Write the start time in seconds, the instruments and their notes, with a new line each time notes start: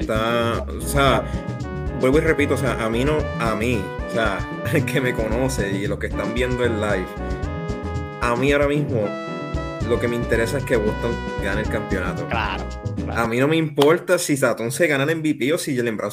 Already playing: clean electric guitar F#3
0.01 kick, closed hi-hat, shekere
0.15 kick, shekere
0.27 clean electric guitar E3 G#3 B3 D4 G#4, reed electric piano F#3 B3 E4 F#4, snare, closed hi-hat
0.41 fingered electric bass G#2, snare, closed hi-hat, shekere
0.54 fingered electric bass C#2, clean electric guitar G#3, snare, closed hi-hat, shekere
0.69 snare
0.80 fingered electric bass B1, baritone saxophone G#2, clean electric guitar E3 G#3 B3 D4 G#4, reed electric piano F#3 B3 E4 G#4, closed hi-hat, shekere
0.84 trombone G#3, trumpet G#4
0.95 clean electric guitar D3, kick, closed hi-hat, shekere
1.06 fingered electric bass B1, clean electric guitar D3 F#3 C#4 D4 G#4, kick, closed hi-hat, shekere
1.21 fingered electric bass B1
1.32 clean electric guitar E3 F#3 C#4 D4 G#4, reed electric piano F#3 B3 E4 G#4, kick, snare, closed hi-hat, shekere
1.47 fingered electric bass B2, snare, closed hi-hat, shekere
1.59 fingered electric bass D2, baritone saxophone F#2, clean electric guitar D3, trombone F#3, trumpet F#4, closed hi-hat, shekere
1.75 fingered electric bass D2, snare
1.85 baritone saxophone G#2, reed electric piano F#3 B3 E4 G#4, clean electric guitar F#3 D4 G#4, trombone G#3, trumpet G#4, muted clean electric guitar stroke, kick, closed hi-hat, shekere
2.00 clean electric guitar F#3, snare, closed hi-hat, shekere
2.12 fingered electric bass B1, kick, closed hi-hat, shekere
2.27 kick, shekere
2.38 fingered electric bass F#2, clean electric guitar D3 F#3 C#4 D4 G#4, reed electric piano F#3 B3 E4 B4, snare, closed hi-hat
2.53 clean electric guitar C#4 D4 G#4, snare, closed hi-hat, shekere
2.66 fingered electric bass B1, clean electric guitar F#3, closed hi-hat, shekere
2.91 fingered electric bass B1, baritone saxophone B2, clean electric guitar D3 F#3 C#4 D4 G#4, reed electric piano F#3 B3 E4 G#4, trombone B3, trumpet B4, open hi-hat, shekere
3.06 clean electric guitar C#3, kick, closed hi-hat, shekere
3.19 fingered electric bass E2, clean electric guitar D3 B3 D4 G#4, baritone saxophone D3, trombone D4, trumpet D5, kick, closed hi-hat, shekere
3.34 fingered electric bass E3
3.44 clean electric guitar E3 B3 D4 G#4, baritone saxophone E3, reed electric piano F#3 B3 E4 G#4, trombone E4, trumpet E5, kick, snare, closed hi-hat, shekere
3.59 fingered electric bass E2, snare, closed hi-hat, shekere
3.72 baritone saxophone B2, clean electric guitar D3, trombone B3, trumpet B4, snare, closed hi-hat, shekere
3.98 baritone saxophone D3, reed electric piano F#3 B3 E4 B4, clean electric guitar B3 D4 G#4, trombone D4, trumpet D5, kick, open hi-hat, shekere
4.12 clean electric guitar F#3 D4 G#4, snare, closed hi-hat, shekere
4.25 kick, closed hi-hat, shekere
4.39 kick, shekere
4.51 clean electric guitar E3 B3 D4 G#4, reed electric piano F#3 B3 E4 G#4, closed hi-hat
4.65 fingered electric bass G#2, clean electric guitar D4 G#4, snare, closed hi-hat, shekere
4.78 baritone saxophone B2, clean electric guitar B3, trombone B3, trumpet B4, closed hi-hat, shekere
5.04 clean electric guitar E3 B3 D4 G#4, reed electric piano F#3 B3 E4 G#4, closed hi-hat, shekere
5.19 clean electric guitar D3, kick, snare, closed hi-hat, shekere
5.30 fingered electric bass B1, baritone saxophone B2, clean electric guitar D3 F#3 C#4 D4 G#4, trombone B3, trumpet B4, kick, closed hi-hat, shekere
5.45 fingered electric bass B1
5.58 clean electric guitar E3 F#3 C#4 D4 G#4, reed electric piano F#3 B3 E4 G#4, kick, snare, closed hi-hat, shekere
5.71 fingered electric bass B2, snare, closed hi-hat, shekere
5.83 fingered electric bass D2, clean electric guitar D3, closed hi-hat, shekere
5.98 fingered electric bass D2
6.10 baritone saxophone D3, clean electric guitar F#3 C#4 D4 G#4, reed electric piano F#3 B3 E4 G#4, trombone D4, trumpet D5, kick, closed hi-hat, shekere
6.24 clean electric guitar F#3, snare, closed hi-hat, shekere
6.37 fingered electric bass B1, baritone saxophone B2, trombone B3, kick, closed hi-hat, shekere
6.41 trumpet B4
6.51 kick, shekere
6.63 fingered electric bass F#2, baritone saxophone G#2, clean electric guitar D3 F#3 C#4 D4 G#4, reed electric piano F#3 B3 E4 G#4, trombone G#3, trumpet G#4, snare, closed hi-hat
6.77 closed hi-hat, shekere
6.89 fingered electric bass B1, clean electric guitar F#3, closed hi-hat, shekere
7.05 snare
7.16 fingered electric bass B1, baritone saxophone F#2, clean electric guitar F#3 C#4 D4 G#4, reed electric piano F#3 B3 E4 G#4, trombone F#3, trumpet F#4, open hi-hat, shekere
7.30 clean electric guitar C#3, kick, snare, closed hi-hat, shekere
7.42 fingered electric bass E2, baritone saxophone G#2, clean electric guitar D3 B3 D4 G#4, trombone G#3, trumpet G#4, kick, closed hi-hat, shekere
7.56 fingered electric bass E3
7.69 reed electric piano F#3 B3 E4 G#4, clean electric guitar B3 D4 G#4, kick, snare, closed hi-hat, shekere
7.82 fingered electric bass E2, baritone saxophone G#2, trombone G#3, trumpet G#4, snare, closed hi-hat, shekere
7.95 clean electric guitar D3, closed hi-hat, shekere
8.11 snare
8.22 reed electric piano F#3 B3 E4 G#4, clean electric guitar B3 D4 G#4, kick, open hi-hat, shekere
8.35 clean electric guitar F#3, snare, closed hi-hat, shekere
8.48 kick, snare, closed hi-hat, shekere
8.62 kick, shekere
8.75 clean electric guitar E3 B3 D4 G#4, reed electric piano F#3 B3 E4 F#4, snare, closed hi-hat
8.88 fingered electric bass G#2, snare, closed hi-hat, shekere
9.01 baritone saxophone E3, clean electric guitar G#3, trombone E4, trumpet E5
9.27 clean electric guitar E3 B3 D4 G#4, reed electric piano F#3 B3 E4 F#4
9.41 clean electric guitar D3
9.54 fingered electric bass B1, clean electric guitar D3 F#3 C#4 G#4, baritone saxophone E3, trombone E4, trumpet E5, muted clean electric guitar stroke, kick, closed hi-hat, shekere
9.80 fingered electric bass F#2, baritone saxophone D3, clean electric guitar E3 F#3 C#4 D4 G#4, trombone D4, trumpet D5, kick, snare, closed hi-hat, shekere
9.94 fingered electric bass G#2, kick, snare, shekere
10.06 clean electric guitar D3, reed electric piano F#3 B3 E4 G#4, closed hi-hat, shekere
10.21 fingered electric bass B1, clean electric guitar C#4 D4 G#4, snare
10.33 fingered electric bass G#1, baritone saxophone B2, clean electric guitar F#3 C#4 D4 G#4, trombone B3, trumpet B4, kick, open hi-hat, shekere
10.47 clean electric guitar F#3, closed hi-hat, shekere
10.59 baritone saxophone B2, trombone B3, trumpet B4, snare, closed hi-hat, shekere
10.73 fingered electric bass B1, shekere
10.85 clean electric guitar D3 F#3 C#4 D4 G#4, reed electric piano F#3 B3 E4 B4, snare, closed hi-hat
10.99 reed electric piano F#3 B3 E4 G#4, closed hi-hat, shekere
11.12 clean electric guitar F#3, closed hi-hat, shekere
11.27 snare
11.38 fingered electric bass D2, clean electric guitar D3 F#3 C#4 D4 G#4, reed electric piano F#3 B3 E4 G#4, kick, snare, closed hi-hat, shekere
11.52 clean electric guitar C#3, kick, closed hi-hat, shekere
11.64 fingered electric bass E2, baritone saxophone G#2, clean electric guitar D3 B3 D4 G#4, trombone G#3, trumpet G#4, kick, closed hi-hat, shekere
11.79 muted fingered electric bass stroke
11.90 fingered electric bass E2, clean electric guitar E3 B3 D4 G#4, kick, snare, closed hi-hat, shekere
12.05 baritone saxophone F#2, fingered electric bass E3, trombone F#3, trumpet F#4, kick, snare, closed hi-hat, shekere
12.17 clean electric guitar D3, closed hi-hat, shekere
12.31 fingered electric bass E2, clean electric guitar G#4, muted clean electric guitar stroke, snare
12.43 fingered electric bass B1, baritone saxophone G#2, reed electric piano F#3 B3 E4 G#4, trombone G#3, clean electric guitar B3 D4 G#4, trumpet G#4, kick, open hi-hat, shekere
12.58 clean electric guitar F#3, snare, shekere
12.71 closed hi-hat, shekere
12.83 fingered electric bass G#2, reed electric piano F#3 B3 E4 B4, shekere
12.97 fingered electric bass E2, clean electric guitar D3 B3 D4 G#4, snare, closed hi-hat
13.11 closed hi-hat, shekere
13.23 reed electric piano F#3 B3 E4